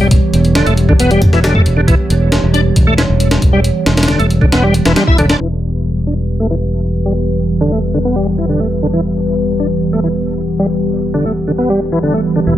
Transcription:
Already playing: E1 E3 G3 B3 G4 C#5
0.01 G3
0.11 kick, closed hi-hat
0.33 E1, closed hi-hat
0.45 closed hi-hat
0.55 D3, snare, closed hi-hat
0.66 E1 A3, closed hi-hat
0.77 closed hi-hat
0.89 D3, kick
0.99 E1 B3, closed hi-hat
1.11 G3, closed hi-hat
1.22 kick, closed hi-hat
1.33 E1 E3, snare
1.44 D3, snare, closed hi-hat
1.55 A3, kick
1.66 E1, closed hi-hat
1.77 D3
1.88 E3, kick, closed hi-hat
2.10 E1, closed hi-hat
2.32 snare, closed hi-hat
2.43 E1
2.54 D4, closed hi-hat
2.76 E1, kick, closed hi-hat
2.87 A3
2.98 E3, snare, closed hi-hat
3.09 E1
3.20 closed hi-hat
3.31 snare, closed hi-hat
3.42 E1, kick, closed hi-hat
3.53 G3
3.64 closed hi-hat
3.86 E1, snare, closed hi-hat
3.97 snare, closed hi-hat
4.03 snare, closed hi-hat
4.08 D3, snare, closed hi-hat
4.19 E1 A3, closed hi-hat
4.30 closed hi-hat
4.41 D3, kick
4.52 E1 B3, snare, closed hi-hat
4.63 G3
4.74 closed hi-hat
4.85 E1 E3, snare, closed hi-hat
4.96 G3, snare, closed hi-hat
5.07 E4, kick
5.18 E1 D3, closed hi-hat
5.29 D4, snare, closed hi-hat
5.40 E1 E3 G3 B3 G4 B4
6.07 D4
6.40 A3
6.50 E3
7.06 G3
7.61 D3
7.72 A3
7.94 D3
8.05 B3
8.16 G3
8.38 E3
8.49 D3
8.60 A3
8.83 D3
8.93 E3
9.60 D4
9.93 A3
10.04 E3
10.59 G3
11.14 D3
11.25 A3
11.48 D3
11.58 B3
11.70 G3
11.92 E3
12.03 D3
12.14 A3
12.36 D3
12.46 E1 E3 A4

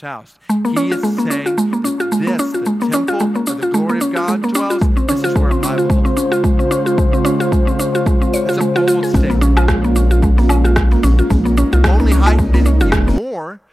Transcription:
0.49 G#3, shaker
0.65 A#3, shaker
0.76 C#4, shaker
0.92 F4, shaker
1.03 G#3, shaker
1.18 A#3, shaker
1.30 C#4, shaker
1.46 F4, shaker
1.58 G#3, shaker
1.73 A#3, shaker
1.84 C#4, shaker
2.00 F4, shaker
2.12 G#3, shaker
2.27 A#3, shaker
2.39 C#4, shaker
2.54 F4, shaker
2.66 G#3, shaker
2.81 A#3, shaker
2.93 C#4, shaker
3.08 F4, shaker
3.20 G#3, shaker
3.35 A#3, shaker
3.47 C#4, shaker
3.62 F4, shaker
3.74 G#3, shaker
3.89 A#3, shaker
4.01 C#4, shaker
4.16 F4, shaker
4.28 G#3, shaker
4.43 A#3, shaker
4.55 C#4, shaker
4.70 F4, shaker
4.81 C#3 G#3 F4 C5, kick, shaker
4.97 C4, shaker
5.09 C#4, shaker
5.24 F4, shaker
5.36 G#3, kick, shaker
5.51 C4, shaker
5.63 C#4, shaker
5.78 F4, shaker
5.90 G#3, kick, shaker
6.05 C4, shaker
6.17 C#4, shaker
6.32 F4, shaker
6.44 G#3, kick, shaker
6.59 C4, shaker
6.71 C#4, shaker
6.86 F4, shaker
6.98 G#3, kick, shaker
7.13 C4, shaker
7.25 C#4, shaker
7.40 F4, shaker
7.52 G#3, kick, shaker
7.67 C4, shaker
7.79 C#4, shaker
7.95 F4, shaker
8.06 G#3, kick, shaker
8.22 C4, shaker
8.34 C#5, shaker
8.49 F4, shaker
8.61 G#3, shaker
8.76 F4, shaker
8.88 F4, shaker
9.03 G#4, shaker
9.14 A#1 G#3 A#3 C#4 F4, kick, djembe bass, shaker
9.30 A#3, djembe slap, shaker
9.41 C#4, djembe slap, shaker
9.57 F4, low woodblock, shaker
9.68 G#3, kick, cross-stick, shaker
9.84 A#3, shaker
9.96 C#4, djembe tone, shaker
10.11 F4, shaker
10.22 G#3, kick, shaker
10.38 A#3, djembe tone, shaker
10.49 C#4, low woodblock, shaker
10.64 F4, cross-stick, shaker
10.76 G#3, kick, cross-stick, shaker
10.91 A#3, djembe slap, shaker
11.03 A#1 C#4, djembe bass, shaker
11.19 F4, shaker
11.30 A#1 G#3 D#4, kick, djembe bass, shaker
11.45 A#3, djembe slap, shaker
11.57 C#4, shaker
11.73 C2 F4, shaker
11.84 G#3, kick, cross-stick, shaker
12.00 A#3, shaker
12.12 C#4, djembe tone, shaker
12.26 F4, low woodblock, shaker
12.39 G#3, kick, djembe tone, shaker
12.54 A#3, djembe tone, djembe bass, shaker
12.66 C#4, shaker
12.81 F1 F4, shaker
12.92 G#3, kick, cross-stick, shaker
13.08 A#3, djembe bass, shaker

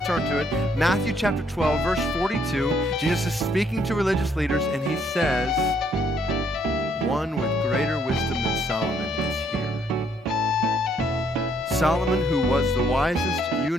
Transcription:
Already playing: A1
0.05 D5
0.16 G1 D3 F#3 B3 D4 G4 E5
0.41 D5
0.52 A1 D3 F#3 B3 D4 G4 C#5
0.76 B4
0.88 G1 D3 F#3 B3 D4 G4
1.24 F#1 D3 F#3 B3 D4 G4
1.60 E1 E3 B3 D4 G#4 E5
1.97 E3 B3 D4 G#4 D5
2.33 B1 E3 B3 D4 G#4 D5
2.58 B4
2.70 E3 B3 D4 G#4
2.92 G5
3.06 A1 E3 G3 C#4 E4 A4
3.40 A1 E3 G3 C#4 E4 A4
3.77 B1 E3 G3 C#4 E4 A4
4.13 C#2 E3 G3 C#4 E4 A4
4.49 D2 D3 F#3 A3 C#4 F#4 C#5
4.81 C#5
4.86 D3 F#3 A3 C#4 F#4 D5
5.21 A1 D3 F#3 A3 C#4 F#4 F#5
5.46 F#5
5.57 D3 F#3 A3 C#4 F#4
5.81 D5
5.93 G1 D3 G3 A#3 E4 G4 F#5
6.17 E5
6.28 D3 G3 A#3 E4 G4 D5
6.54 E5
6.64 D2 D3 G3 A#3 E4 G4
7.01 D3 G3 A#3 E4 G4
7.37 A1 E3 G3 C#4 E4 A4 C#5
7.73 E3 G3 C#4 E4 A4 E5
8.09 E1 E3 G3 C#4 E4 A4 G5
8.32 G5
8.45 E3 G3 C#4 E4 A4
8.70 E5
8.82 D2 D3 F#3 A3 C#4 F#4 D5
9.18 D3 F#3 A3 C#4 F#4
9.54 A1 D3 F#3 A3 C#4 F#4
9.90 D3 F#3 A3 C#4 F#4
10.26 A1 A3 C#4 E4 B4 A5
10.63 A3 C#4 E4 B4
10.86 F#5
10.98 E1 A3 C#4 E4 B4 E5
11.35 A3 C#4 E4 B4 E5
11.71 B1 B2 F#3 B3 D4 F#4 C#5
11.95 B4
12.07 B2 F#3 B3 D4 F#4
12.43 F#1 B2 F#3 B3 D4 F#4
12.79 B2 F#3 B3 D4 F#4
13.15 E2 E3 B3 D4 G#4 G#5
13.39 E5
13.51 E3 B3 D4 G#4

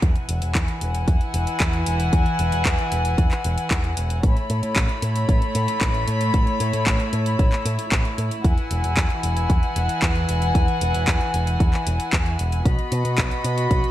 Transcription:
0.02 E2 E3 E4 F#5 G#5, kick, closed hi-hat
0.16 closed hi-hat
0.29 E1, closed hi-hat
0.42 E1, closed hi-hat
0.55 E2, kick, clap, closed hi-hat
0.68 closed hi-hat
0.81 E1, closed hi-hat
0.95 closed hi-hat
1.08 E2, kick, closed hi-hat
1.21 closed hi-hat
1.34 E1, closed hi-hat
1.47 closed hi-hat
1.60 E2, kick, clap, closed hi-hat
1.73 closed hi-hat
1.86 E1, closed hi-hat
2.00 closed hi-hat
2.13 E2, kick, closed hi-hat
2.26 closed hi-hat
2.39 E1, closed hi-hat
2.52 E1, closed hi-hat
2.65 E2, kick, clap, closed hi-hat
2.79 closed hi-hat
2.92 E1, closed hi-hat
3.05 closed hi-hat
3.18 E2, kick, closed hi-hat
3.31 clap, closed hi-hat
3.44 E1, closed hi-hat
3.58 closed hi-hat
3.71 E2, kick, clap, closed hi-hat
3.84 closed hi-hat
3.97 E1, closed hi-hat
4.10 closed hi-hat
4.23 A1 A3 E4 C#5 B5, kick, closed hi-hat
4.37 closed hi-hat
4.50 A2, closed hi-hat
4.63 A2, closed hi-hat
4.76 A1, kick, clap, closed hi-hat
4.89 closed hi-hat
5.02 A2, closed hi-hat
5.16 closed hi-hat
5.29 A1, kick, closed hi-hat
5.42 closed hi-hat
5.55 A2, closed hi-hat
5.68 closed hi-hat
5.81 A1, kick, clap, closed hi-hat
5.94 closed hi-hat
6.08 A2, closed hi-hat
6.21 closed hi-hat
6.34 A1, kick, closed hi-hat
6.47 closed hi-hat
6.60 A2, closed hi-hat
6.73 A2, closed hi-hat
6.87 A1, kick, clap, closed hi-hat
7.00 closed hi-hat
7.13 A2, closed hi-hat
7.26 closed hi-hat
7.39 A1, kick, closed hi-hat
7.52 clap, closed hi-hat
7.65 A2, closed hi-hat
7.79 closed hi-hat
7.92 A1, kick, clap, closed hi-hat
8.05 closed hi-hat
8.18 A2, closed hi-hat
8.31 closed hi-hat
8.44 E2 E3 F#5 G#5, kick, closed hi-hat
8.58 closed hi-hat
8.71 E1, closed hi-hat
8.84 E1, closed hi-hat
8.97 E2, kick, clap, closed hi-hat
9.10 closed hi-hat
9.23 E1, closed hi-hat
9.37 closed hi-hat
9.50 E2, kick, closed hi-hat
9.63 closed hi-hat
9.76 E1, closed hi-hat
9.89 closed hi-hat
10.02 E2, kick, clap, closed hi-hat
10.16 closed hi-hat
10.29 E1, closed hi-hat
10.42 closed hi-hat
10.55 E2, kick, closed hi-hat
10.68 closed hi-hat
10.81 E1, closed hi-hat
10.94 E1, closed hi-hat
11.08 E2, kick, clap, closed hi-hat
11.21 closed hi-hat
11.34 E1, closed hi-hat
11.47 closed hi-hat
11.60 E2, kick, closed hi-hat
11.74 clap, closed hi-hat
11.87 E1, closed hi-hat
12.00 closed hi-hat
12.13 E2, kick, clap, closed hi-hat
12.26 closed hi-hat
12.39 E1, closed hi-hat
12.52 closed hi-hat
12.65 B1 B3 F#4 D#5 B5, kick, closed hi-hat
12.79 closed hi-hat
12.92 B2, closed hi-hat
13.05 B2, closed hi-hat
13.18 B1, kick, clap, closed hi-hat
13.31 closed hi-hat
13.44 B2, closed hi-hat
13.58 closed hi-hat
13.71 B1, kick, closed hi-hat
13.84 closed hi-hat

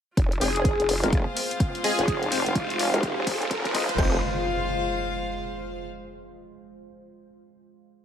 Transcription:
0.17 F1 G#3 F4 C5, kick, closed hi-hat, riser
0.32 C5, closed hi-hat
0.41 F1 G#3 C4 F4 G#4 C5, open hi-hat
0.56 closed hi-hat
0.65 kick, closed hi-hat
0.80 F1, closed hi-hat
0.89 F5, open hi-hat
1.03 F1 G#3 C4 F4 A#4, closed hi-hat
1.13 kick, closed hi-hat
1.37 open hi-hat
1.51 closed hi-hat
1.60 kick, closed hi-hat
1.75 closed hi-hat
1.84 G#3 C4 F4 G#4 D#5, open hi-hat
1.99 F1, closed hi-hat
2.08 kick, closed hi-hat
2.23 closed hi-hat
2.32 G#3 C4 F4 C5, open hi-hat
2.46 F1, closed hi-hat
2.55 kick, closed hi-hat
2.70 closed hi-hat
2.79 open hi-hat
2.94 F1 G#3 C4 F4 A#4, closed hi-hat
3.03 kick, closed hi-hat
3.18 F1
3.27 kick, open hi-hat
3.42 closed hi-hat
3.51 F1, kick, closed hi-hat
3.65 kick, closed hi-hat
3.75 G#1 G#3 C4 F4 D#5, kick, open hi-hat
3.89 kick, closed hi-hat
3.98 F1 G#3 C4 F4 C5, kick, crash, impact
4.07 C5
4.15 F5

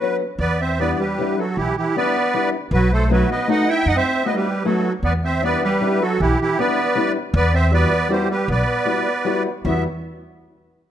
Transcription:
Already playing: F#4 B4
0.00 F#3 B3 D4 F#4
0.39 E2 B3 B4 D5
0.60 C4 C5 E5
0.79 G3 B3 D4 E4 B4 D5
0.99 G3 G4 B4
1.19 G3 B3 D4 E4
1.38 F#3 F#4 A4
1.57 B1 E3 E4 G4
1.77 E3 E4 G4
1.96 G3 B3 D4 E4 B4 D5
2.34 G3 B3 D4 E4
2.71 B1 F#3 F#4 B4
2.92 A3 A4 C5
3.10 F#3 A3 B3 D#4 F#4 B4
3.30 B3 B4 D#5
3.47 A3 B3 D#4 F#4 D#5 F#5
3.67 E4 E5 G5
3.86 F#2 D#4 D#5 F#5
3.95 C4 C5 E5
4.24 A3 B3 D#4 F#4 B4 D#5
4.34 G3 G4 B4
4.64 F#3 A3 B3 D#4 F#4 A4
5.03 E2 B3 B4 D5
5.24 C4 C5 E5
5.42 G3 B3 D4 E4 B4 D5
5.63 G3 G4 B4
5.81 G3 B3 D4 E4
6.01 F#3 F#4 A4
6.19 B1 E3 E4 G4
6.40 E3 E4 G4
6.58 G3 B3 D4 E4 B4 D5
6.95 G3 B3 D4 E4
7.34 E2 B3 B4 D5
7.53 C4 C5 E5
7.71 G3 B3 E4 F#4 B4 D5
8.09 G3 B3 E4 F#4 G4 C5
8.30 G3 G4 B4
8.48 B1 B3 B4 D5
8.85 G3 B3 E4 F#4
9.25 G3 B3 E4 F#4
9.65 E2 G3 B3 E4 F#4 E5

